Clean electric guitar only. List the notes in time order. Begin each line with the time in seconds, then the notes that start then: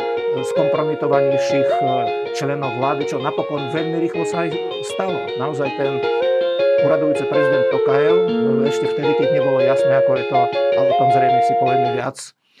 0.00 F4 G#4
0.17 F#4 A#4
0.37 G#4 C5
0.56 F4 G#4
0.74 F4 A#4
1.13 F4 G#4
1.31 F4 G#4
1.50 F4 G#4
1.69 F#4 A#4
1.87 G#4 C5
2.07 F4 G#4
2.25 F4 A#4
2.63 F4 G#4
2.82 F4 G#4
3.01 F#4 A#4
3.20 G#4 C5
3.38 A#4 C#5
3.57 F4 G#4
3.76 F#4 A#4
4.14 D#4 G#4
4.32 F4 G#4
4.51 F#4 A#4
4.71 G#4 C5
4.89 A#4 C#5
5.08 F4 G#4
5.27 F#4 A#4
5.65 D#4 G#4
5.84 F4 G#4
6.03 F4 G#4
6.22 F#4 A#4
6.41 F4 C5
6.59 F4 G#4
6.78 F4 A#4
7.15 F4 G#4
7.33 F4 A4
7.52 F4 A4
7.71 F#4 A#4
7.90 A4 C5
8.09 F4 A4
8.28 A#3 F4
8.65 F4 A4
8.85 F4 A4
9.03 F4 G#4
9.22 F#4 A#4
9.41 G#4 C5
9.59 F4 G#4
9.78 F4 A#4
10.16 F4 G#4
10.34 F4 G#4
10.53 F4 G#4
10.72 F#4 A#4
10.90 G#4 C5
11.10 F4 G#4
11.29 F4 A#4
11.66 F4 G#4
11.85 F4 G#4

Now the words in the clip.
skompromitovanejších e, členov vlády, čo napokon veľmi rýchlo sa aj stalo. Naozaj ten uradujúci prezident Tokajev, e, ešte vtedy, keď nebolo jasné, ako je to, a o tom zrejme si povieme viac,